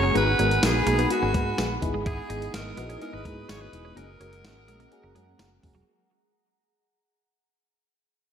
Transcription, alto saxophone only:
0.00 0.15 C#5 loud
0.17 0.66 B4 loud
0.65 1.11 G#4 loud
1.12 1.79 F#4 medium
2.07 2.51 G#4 loud
2.54 2.98 A#4 loud
3.02 3.16 A#4 loud
3.14 3.51 B4 loud
3.50 3.63 C#5 loud
3.61 3.97 B4 loud
3.98 5.36 A#4 loud

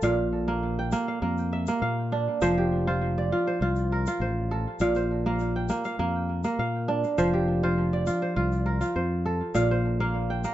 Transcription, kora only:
0.00 2.37 A#2 medium
0.00 0.79 F4 medium
0.00 0.61 C5 medium
0.00 1.03 F5 medium
0.48 0.92 A#3 medium
0.79 1.72 G5 medium
0.92 1.22 A#3 medium
1.08 1.59 F5 medium
1.22 1.68 A#3 medium
1.53 2.48 E5 medium
1.68 3.61 A#3 medium
1.82 2.82 F5 medium
2.12 3.80 D4 medium
2.42 4.76 F3 loud
2.42 2.87 C5 medium
2.58 3.99 G4 medium
2.87 3.32 F4 medium
2.87 3.47 C5 medium
3.18 4.29 D5 medium
3.32 3.62 F4 medium
3.47 4.21 C5 medium
3.62 4.07 F4 medium
3.92 4.57 A#4 medium
4.07 5.59 F4 medium
4.21 4.96 C5 medium
4.51 4.87 A4 medium
4.81 7.15 A#2 medium
4.81 5.26 F5 medium
4.96 6.15 C5 medium
5.26 5.69 A#3 medium
5.26 5.85 F5 medium
5.56 6.49 G5 medium
5.70 5.99 A#3 medium
5.85 6.59 F5 medium
5.99 6.44 A#3 medium
6.44 8.37 A#3 medium
6.59 7.59 F5 medium
6.88 8.56 D4 medium
7.18 9.52 F3 medium
7.18 7.63 C5 medium
7.33 8.75 G4 medium
7.63 8.07 F4 medium
7.63 8.22 C5 medium
7.93 9.04 D5 medium
8.07 8.36 F4 medium
8.22 8.95 C5 medium
8.36 8.80 F4 medium
8.66 9.32 A#4 medium
8.81 10.32 F4 medium
8.96 9.71 C5 medium
9.26 9.61 A4 medium
9.55 10.53 A#2 medium
9.55 10.00 F5 medium
9.71 10.53 C5 medium
10.00 10.44 A#3 medium
10.00 10.53 F5 medium
10.30 10.53 G5 medium
10.44 10.53 A#3 medium

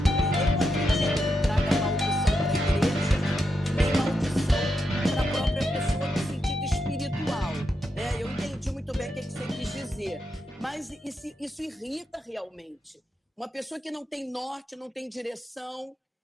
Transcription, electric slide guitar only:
0.06 0.34 G5 loud
0.34 0.85 F5 medium
0.90 1.18 D#5 medium
1.18 1.69 D5 medium
1.72 2.01 F5 medium
2.01 2.27 G5 medium
2.27 3.90 F5 medium
4.52 5.08 D5 medium
5.08 5.34 D#5 medium
5.35 5.62 D#5 medium
5.62 6.43 F5 medium
6.44 6.71 G5 medium
6.71 7.29 F5 medium
7.27 8.07 D5 medium
8.96 9.40 D5 medium
9.40 9.51 C5 medium
9.52 10.08 D#5 medium
10.07 10.92 F5 medium
10.90 11.17 D#5 medium
11.17 11.74 D5 medium
11.73 12.52 F5 medium

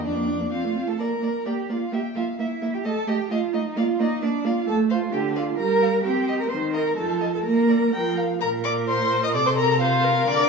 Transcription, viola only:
0.03 0.17 D4 soft
0.15 0.29 A#3 soft
0.27 0.41 D4 soft
0.40 0.51 A#3 soft
0.51 0.66 C4 soft
0.64 0.77 A3 soft
0.76 0.89 C4 soft
0.87 0.98 A3 soft
0.99 1.07 A#3 soft
1.22 1.30 A#3 soft
1.46 1.54 A#3 soft
1.69 1.77 A#3 soft
1.92 2.00 A#3 soft
2.16 2.24 A#3 soft
2.39 2.47 A#3 soft
2.62 2.70 A#3 soft
2.85 2.93 A3 soft
3.07 3.15 A3 medium
3.30 3.38 A3 soft
3.53 3.61 A3 medium
3.76 3.84 A#3 medium
3.99 4.07 A#3 medium
4.22 4.30 A#3 medium
4.44 4.52 A#3 medium
4.67 5.05 A3 medium
5.13 5.51 D3 medium
5.59 5.97 G3 medium
6.04 6.43 C4 medium
6.50 6.90 D#3 medium
6.97 7.37 F3 medium
7.45 7.86 A#3 medium
7.94 8.34 F3 medium
8.42 9.36 A#4 medium
9.35 9.82 A4 medium
9.81 10.06 C5 medium
10.04 10.48 A#4 medium

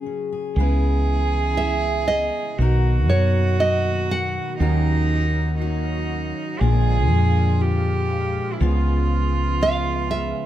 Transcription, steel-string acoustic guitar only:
0.00 0.57 C#3 soft
0.00 0.56 F#3 medium
0.00 0.31 G#4 soft
0.06 0.51 C#4 soft
0.33 0.60 G#4 soft
0.58 2.60 C#3 medium
0.58 2.60 B3 medium
0.58 1.59 E4 medium
0.58 2.55 B4 medium
1.60 2.54 E4 medium
2.60 4.54 B2 medium
2.60 4.55 D#4 medium
2.60 3.59 F#4 medium
2.60 4.55 A#4 medium
3.61 4.54 F#4 medium
4.60 6.54 D#3 medium
4.60 6.55 C#4 medium
4.60 5.60 F#4 medium
4.60 6.55 A#4 medium
5.62 6.55 F#4 medium
6.61 8.54 A#2 medium
6.61 8.55 D4 medium
6.61 7.59 F4 medium
7.61 8.54 F4 medium
8.60 10.45 C#3 medium
8.60 10.45 B3 medium
8.60 9.60 F4 medium
8.60 10.45 B4 medium
9.61 10.45 F4 medium

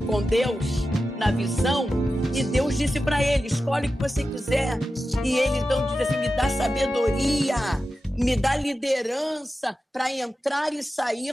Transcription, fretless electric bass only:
0.12 0.25 A#1 medium
0.43 muted fretless electric bass stroke soft
0.60 0.93 D2 medium
0.92 1.06 A#2 medium
1.09 muted fretless electric bass stroke soft
1.26 1.52 A#2 medium
1.58 1.71 F2 medium
1.72 muted fretless electric bass stroke soft
1.88 2.21 A#1 medium
2.21 2.35 A1 medium
2.55 muted fretless electric bass stroke soft
2.69 3.37 A1 medium
3.51 3.78 A#2 medium
3.83 3.97 A#1 medium
3.99 muted fretless electric bass stroke soft
4.16 4.30 A#1 medium
4.32 muted fretless electric bass stroke soft
4.47 4.75 A#1 medium
4.97 muted fretless electric bass stroke soft
5.13 5.27 G#1 medium
5.30 muted fretless electric bass stroke soft
5.45 5.59 G#1 medium
5.61 6.02 A#1 medium
6.10 muted fretless electric bass stroke soft
6.26 6.40 G1 medium
6.42 6.83 G#1 medium
6.91 muted fretless electric bass stroke soft
7.07 7.35 G#1 medium
7.56 muted fretless electric bass stroke soft
7.72 7.86 F#1 medium
7.89 muted fretless electric bass stroke soft
8.04 8.18 F#1 medium
8.21 8.62 G#1 medium

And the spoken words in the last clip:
com Deus na visão. E Deus disse para ele: escolhe o que você quiser. E ele então diz assim: me dá sabedoria me dá liderança para entrar e sair